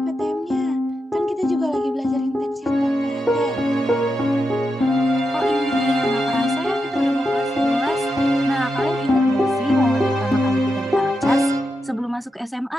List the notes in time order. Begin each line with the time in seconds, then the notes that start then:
0.19 G#4
0.50 C4
1.12 G#4
1.43 C4
1.73 G#4
2.04 C4
2.35 G#4
2.65 A#2 G#3 C#4 C#5
3.27 A#4
3.58 C#4
3.89 A#4
4.19 C#4
4.50 G#4
4.80 C#3 C4 F5
5.42 G#4
5.72 C4
6.03 G#4
6.34 C4
6.64 G#4
6.94 C#3 C#4 C5 F5
7.26 G#4
7.56 C#4
7.87 G#4
8.17 C#4
8.78 G#4
9.09 G#2 G3 C4 C5
9.39 G4
9.70 C4
10.00 G4
10.31 C4
10.93 G4
11.23 C#3 C#4 C5 F5